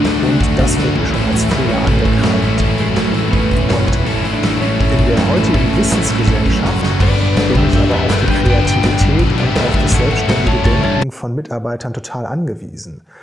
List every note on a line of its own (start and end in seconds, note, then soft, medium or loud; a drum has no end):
0.00 0.19 D2 medium
0.00 0.93 D3 medium
0.00 0.18 D3 medium
0.00 1.15 A3 medium
0.00 0.19 A3 medium
0.00 0.36 D4 loud
0.00 0.94 D4 medium
0.00 0.19 D4 medium
0.00 0.95 F#4 loud
0.00 0.20 F#4 medium
0.00 0.36 D5 medium
0.04 0.22 D3 medium
0.04 0.23 D4 medium
0.04 snare loud
0.04 open hi-hat medium
0.19 0.37 D2 medium
0.19 0.38 D3 medium
0.19 0.40 A3 medium
0.19 0.39 D4 medium
0.19 0.40 F#4 medium
0.19 open hi-hat medium
0.24 0.41 D4 medium
0.39 0.55 D2 medium
0.39 0.75 D3 medium
0.39 0.76 A3 loud
0.39 0.76 D4 loud
0.39 0.77 F#4 loud
0.39 kick loud
0.39 open hi-hat medium
0.59 0.74 B2 medium
0.59 kick medium
0.59 open hi-hat medium
0.76 0.92 D2 medium
0.76 0.93 D3 medium
0.76 0.94 A3 medium
0.76 0.94 D4 medium
0.76 0.94 F#4 medium
0.76 snare medium
0.94 1.10 A1 medium
0.94 1.11 A2 medium
0.94 1.11 E3 medium
0.94 1.12 A3 loud
0.94 1.12 C#4 medium
0.94 1.12 E4 medium
0.94 floor tom medium
1.11 1.28 A1 medium
1.11 1.49 A2 loud
1.11 1.49 E3 medium
1.11 1.49 A3 loud
1.11 1.50 C#4 loud
1.11 1.50 E4 loud
1.11 open hi-hat medium
1.32 1.47 A1 medium
1.32 1.41 F#3 medium
1.32 1.43 F#4 medium
1.32 open hi-hat medium
1.43 1.68 E3 medium
1.43 1.68 E4 medium
1.50 1.66 A1 medium
1.50 1.66 A2 medium
1.50 1.66 E3 medium
1.50 1.67 A3 medium
1.50 1.67 C#4 medium
1.50 1.68 E4 medium
1.50 snare loud
1.50 open hi-hat medium
1.67 1.84 A1 medium
1.67 1.85 A2 medium
1.67 1.85 E3 medium
1.67 1.86 A3 medium
1.67 1.86 C#4 medium
1.67 1.87 E4 medium
1.67 1.85 C#5 medium
1.67 open hi-hat medium
1.72 1.89 C#4 medium
1.86 2.02 A1 medium
1.86 2.21 A2 loud
1.86 2.21 E3 loud
1.86 2.21 A3 loud
1.86 2.22 C#4 loud
1.86 2.22 E4 loud
1.86 2.13 A4 medium
1.86 kick loud
1.86 open hi-hat medium
1.92 2.17 A3 medium
2.05 2.20 A1 medium
2.05 kick medium
2.05 open hi-hat medium
2.17 2.42 C#4 medium
2.17 2.41 C#5 medium
2.22 2.39 F#2 medium
2.22 2.39 A2 medium
2.22 2.39 E3 medium
2.22 2.39 A3 medium
2.22 2.39 C#4 medium
2.22 2.40 E4 medium
2.22 snare loud
2.22 open hi-hat medium
2.40 2.57 A1 medium
2.40 2.55 A2 medium
2.40 2.56 E3 medium
2.40 2.56 A3 medium
2.40 2.56 C#4 medium
2.40 2.57 E4 medium
2.40 open hi-hat medium
2.56 2.92 A2 loud
2.56 2.93 E3 medium
2.56 2.93 A3 loud
2.56 2.93 C#4 loud
2.56 2.94 E4 loud
2.56 kick loud
2.56 open hi-hat medium
2.60 2.75 A1 medium
2.60 3.70 C#4 loud
2.78 2.94 A1 medium
2.78 2.88 G#3 medium
2.78 2.88 G#4 medium
2.78 open hi-hat medium
2.88 3.14 F#3 medium
2.88 3.16 F#4 loud
2.93 3.12 A1 medium
2.93 3.13 A2 medium
2.93 3.13 E3 medium
2.93 3.13 A3 medium
2.93 3.14 C#4 medium
2.93 3.14 E4 medium
2.93 snare loud
2.93 open hi-hat medium
3.12 3.30 A1 medium
3.12 3.30 A2 medium
3.12 3.30 E3 medium
3.12 3.31 A3 medium
3.12 3.31 C#4 medium
3.12 3.32 E4 medium
3.12 3.31 E4 medium
3.12 open hi-hat medium
3.16 3.33 E3 medium
3.29 3.68 A2 medium
3.29 3.68 E3 loud
3.29 3.68 A3 loud
3.29 3.60 B3 medium
3.29 3.68 C#4 loud
3.29 3.68 E4 loud
3.29 kick loud
3.33 3.49 A1 medium
3.33 3.60 B4 medium
3.33 open hi-hat medium
3.51 3.67 E1 medium
3.51 kick medium
3.51 open hi-hat medium
3.57 3.85 C#4 medium
3.62 3.87 C#5 medium
3.69 3.85 F#1 medium
3.69 3.86 F#2 medium
3.69 3.86 C#3 loud
3.69 3.86 F#3 medium
3.69 3.86 C#4 medium
3.69 3.87 F#4 medium
3.69 3.87 C#5 loud
3.69 snare loud
3.69 open hi-hat medium
3.86 4.04 E1 medium
3.86 4.05 E2 medium
3.86 4.04 B2 loud
3.86 4.06 E3 loud
3.86 4.05 B3 loud
3.86 4.06 E4 medium
3.86 4.05 B4 loud
3.86 kick loud
3.86 open hi-hat medium
4.05 4.21 A1 medium
4.05 4.41 A2 loud
4.05 4.42 E3 loud
4.05 4.42 A3 loud
4.05 4.43 C#4 loud
4.05 4.43 E4 loud
4.05 4.43 A4 loud
4.05 open hi-hat medium
4.24 4.40 A1 medium
4.24 4.33 E3 medium
4.24 4.33 E4 medium
4.24 open hi-hat medium
4.33 4.59 D4 loud
4.33 4.59 D5 medium
4.42 4.59 A1 medium
4.42 4.60 A2 medium
4.42 4.61 E3 medium
4.42 4.61 A3 medium
4.42 4.63 C#4 medium
4.42 4.62 E4 medium
4.42 4.63 A4 loud
4.42 snare loud
4.42 open hi-hat medium
4.60 4.76 A1 medium
4.60 4.78 A2 medium
4.60 4.79 E3 medium
4.60 4.79 A3 medium
4.60 4.80 C#4 medium
4.60 4.79 C#4 medium
4.60 4.79 E4 medium
4.60 4.80 A4 loud
4.60 4.78 C#5 medium
4.60 open hi-hat medium
4.79 4.95 A1 medium
4.79 5.15 A2 loud
4.79 5.16 E3 loud
4.79 5.16 A3 loud
4.79 5.17 C#4 loud
4.79 6.60 C#4 medium
4.79 5.17 E4 loud
4.79 5.17 A4 loud
4.79 6.59 C#5 medium
4.79 kick loud
4.79 open hi-hat medium
4.98 5.14 A1 medium
4.98 kick medium
4.98 open hi-hat medium
5.16 5.33 F#2 loud
5.16 5.34 A2 medium
5.16 5.34 E3 medium
5.16 5.34 A3 medium
5.16 5.35 C#4 medium
5.16 5.35 E4 medium
5.16 5.35 A4 medium
5.16 snare loud
5.16 open hi-hat medium
5.35 5.51 A1 medium
5.35 5.52 A2 medium
5.35 5.52 E3 medium
5.35 5.53 A3 medium
5.35 5.53 C#4 medium
5.35 5.53 E4 loud
5.35 5.54 A4 loud
5.35 open hi-hat medium
5.53 5.69 A1 medium
5.53 5.89 A2 loud
5.53 5.89 E3 loud
5.53 5.90 A3 loud
5.53 5.90 C#4 loud
5.53 5.90 E4 loud
5.53 5.91 A4 loud
5.53 kick loud
5.53 open hi-hat medium
5.72 5.87 A1 medium
5.72 open hi-hat medium
5.90 6.06 A1 medium
5.90 6.07 A2 medium
5.90 6.08 E3 medium
5.90 6.08 A3 medium
5.90 6.08 C#4 medium
5.90 6.09 E4 medium
5.90 6.09 A4 loud
5.90 snare loud
5.90 open hi-hat medium
6.08 6.25 A1 medium
6.08 6.25 A2 medium
6.08 6.25 E3 medium
6.08 6.26 A3 medium
6.08 6.26 C#4 medium
6.08 6.27 E4 medium
6.08 6.27 A4 medium
6.08 open hi-hat medium
6.26 6.42 A1 medium
6.26 6.62 A2 loud
6.26 6.62 E3 loud
6.26 6.63 A3 loud
6.26 6.61 C#4 loud
6.26 6.63 E4 loud
6.26 6.63 A4 loud
6.26 kick loud
6.26 open hi-hat medium
6.46 6.61 F#2 medium
6.46 kick medium
6.46 open hi-hat medium
6.62 6.79 F#1 medium
6.62 6.81 F#2 loud
6.62 6.81 C#3 medium
6.62 6.80 F#3 medium
6.62 6.80 C#4 medium
6.62 6.80 F#4 medium
6.62 6.81 C#5 loud
6.62 snare medium
6.81 6.97 F#1 medium
6.81 7.00 F#2 medium
6.81 7.00 C#3 medium
6.81 6.99 F#3 medium
6.81 6.99 C#4 medium
6.81 6.99 F#4 medium
6.81 6.99 C#5 loud
6.81 snare medium
6.99 7.27 G1 medium
6.99 7.90 G2 medium
6.99 7.90 D3 loud
6.99 7.90 G3 loud
6.99 7.90 B3 medium
6.99 7.89 D4 loud
6.99 7.19 B4 medium
6.99 7.19 D5 loud
6.99 kick loud
6.99 crash loud
6.99 crash medium
7.19 7.37 B4 medium
7.19 7.38 D5 medium
7.19 crash medium
7.36 7.49 G1 loud
7.36 7.55 B4 medium
7.36 7.56 D5 medium
7.36 snare loud
7.36 crash medium
7.55 7.68 E1 medium
7.55 8.45 G2 medium
7.55 8.45 D3 medium
7.55 8.46 G3 medium
7.55 8.46 B3 medium
7.55 8.45 D4 medium
7.55 7.73 G4 medium
7.55 7.74 E5 medium
7.55 kick medium
7.55 crash medium
7.73 7.86 G2 medium
7.73 7.91 G4 medium
7.73 7.92 E5 medium
7.73 kick loud
7.73 crash medium
7.90 8.04 E2 medium
7.90 8.06 G2 medium
7.90 8.06 D3 medium
7.90 8.07 G3 medium
7.90 8.08 B3 medium
7.90 8.08 D4 medium
7.90 8.11 G4 medium
7.90 8.12 E5 medium
7.90 crash medium
8.07 8.22 G1 loud
8.07 8.44 G2 medium
8.07 8.44 D3 medium
8.07 8.45 G3 medium
8.07 8.45 B3 medium
8.07 8.45 D4 medium
8.07 8.29 B4 medium
8.07 snare loud
8.07 crash medium
8.12 8.29 G5 medium
8.28 8.41 G1 medium
8.28 8.46 B4 medium
8.28 8.47 G5 medium
8.28 kick medium
8.28 crash medium
8.45 8.59 G1 medium
8.45 9.36 G2 medium
8.45 9.36 D3 loud
8.45 9.36 G3 loud
8.45 9.36 B3 loud
8.45 9.35 D4 loud
8.45 kick loud
8.45 crash medium
8.50 8.65 B4 medium
8.50 8.66 G5 medium
8.64 8.77 G1 loud
8.64 9.01 G5 medium
8.64 crash medium
8.82 8.96 G1 loud
8.82 snare loud
8.82 crash medium
9.00 9.14 G1 medium
9.00 9.91 G2 medium
9.00 9.92 D3 medium
9.00 9.92 G3 medium
9.00 9.91 B3 medium
9.00 9.91 D4 medium
9.00 kick medium
9.00 crash medium
9.19 9.46 B1 loud
9.19 kick loud
9.19 crash medium
9.36 9.54 G2 medium
9.36 9.54 D3 medium
9.36 9.55 G3 medium
9.36 9.55 B3 medium
9.36 9.54 D4 medium
9.36 9.56 G4 loud
9.36 9.57 E5 loud
9.36 crash medium
9.55 9.69 D2 loud
9.55 9.89 G2 medium
9.55 9.91 D3 medium
9.55 9.91 G3 medium
9.55 9.91 B3 medium
9.55 9.92 D4 medium
9.55 9.74 G4 medium
9.55 9.75 E5 medium
9.55 snare loud
9.55 crash loud
9.74 9.87 D2 loud
9.74 9.93 G4 medium
9.74 9.93 E5 medium
9.74 kick medium
9.74 crash medium
9.90 10.18 A1 loud
9.90 10.81 A2 loud
9.90 10.82 E3 loud
9.90 10.82 A3 loud
9.90 10.81 C#4 loud
9.90 10.81 E4 loud
9.90 kick loud
9.90 crash medium
9.94 10.10 A4 medium
9.94 10.11 F#5 medium
10.11 10.27 A4 medium
10.11 10.28 F#5 medium
10.11 crash medium
10.28 10.42 A1 loud
10.28 10.46 A4 medium
10.28 10.47 F#5 medium
10.28 snare loud
10.28 crash loud
10.46 10.60 G1 medium
10.46 11.04 A2 medium
10.46 11.04 E3 medium
10.46 11.04 A3 medium
10.46 11.04 C#4 medium
10.46 11.04 E4 medium
10.46 10.63 C#5 medium
10.46 10.63 A5 loud
10.46 kick medium
10.46 crash medium
10.64 10.79 A2 loud
10.64 10.82 C#5 medium
10.64 10.83 A5 medium
10.64 kick loud
10.64 crash medium
10.82 10.97 G2 medium
10.82 10.99 A2 medium
10.82 11.00 E3 medium
10.82 11.00 A3 medium
10.82 11.00 C#4 medium
10.82 11.00 E4 medium
10.82 11.00 C#5 medium
10.82 11.01 A5 medium
10.82 crash medium
11.00 11.04 A2 medium
11.00 11.04 E3 medium